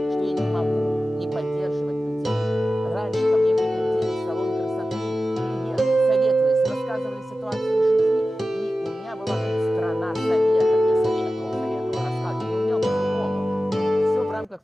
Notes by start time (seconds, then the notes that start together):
Already playing: D2 D3 D4 F#4
0.37 A2 D4
1.32 D3
2.25 A2 B4
3.13 C4 A4
3.58 F#4
4.02 E4
4.91 A2 E4
5.36 B2
5.78 C3 C5
6.65 C4 B4
7.52 A4
7.98 E4
8.39 G4
8.85 E4
9.27 A2 C4 E4 B4
10.15 C4 A4
10.60 F#4
11.04 E4
11.53 C4
11.93 B2 E4
12.40 A2
12.83 G2 D3 B3 B4
13.72 D3 A4